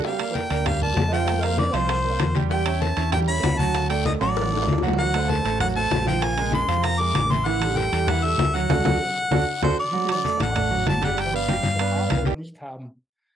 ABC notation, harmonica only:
X:1
M:4/4
L:1/8
Q:1/4=194
K:Dphr
V:1 name="Harmonica"
f2 g2 f a2 g- | g f d c4 z | g2 a2 g =b2 a- | a g e d4 z |
^f2 a2 f a2 g | _a2 c'2 b d'2 c' | ^f2 g2 f =e2 f- | ^f6 c d- |
d d2 ^f3 a f | g f6 z |]